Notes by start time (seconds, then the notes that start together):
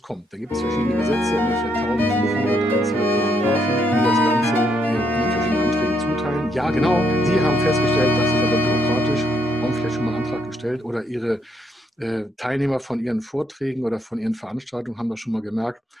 0.50 D#2 F#3 F#4 A#4
0.63 B4
0.75 A#3
0.87 C#5
1.00 F#4 A#4 D#5
1.12 G#5
1.25 A#4
1.38 F#5
1.49 A#3 F#4 F#5
1.74 A#3 F5
1.99 G#2 B3 B4 D#5
2.10 F#5
2.23 G#3
2.34 F5
2.46 A#3 G#4 D#5
2.70 B4 C#5
2.94 G#3 F#4 G#4 D#5
3.20 G#3
3.43 G#2 B3 F4 C#5
3.55 D#5
3.68 F4 B4
3.79 F5
3.92 A#2 D#4 F#5
4.04 B5
4.17 D#4 A#4
4.30 A#5
4.42 A#2 D4 F4 G#5
4.55 F#5
4.69 D4 A#4
4.83 F5
4.95 D#2 D#4 F#4 F5
5.24 F#3
5.52 D#4 D#5
5.80 F#4
6.09 A#4
6.38 D#4
6.65 D#2 A#2 F#4 D#5
6.74 D#3
6.81 F#3
6.87 D#4
6.95 A#4
7.02 D#5